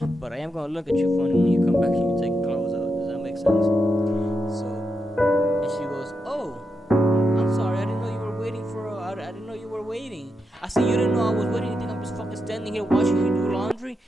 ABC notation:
X:1
M:4/4
L:1/8
Q:"Swing 16ths" 1/4=70
K:F#
V:1 name="Upright piano"
z2 [CA]2 [Ec]4 | [=Ec]4 [=DB]3 z | z8 | z8 |]
V:2 name="Upright piano" clef=bass
z3 [F,,E,A,]4- [F,,E,A,] | [G,,G,=D]8 | [=A,,F,C]3 z4 z | z [G,,F,B,]4- [G,,F,B,] [=G,,F,B,]2 |]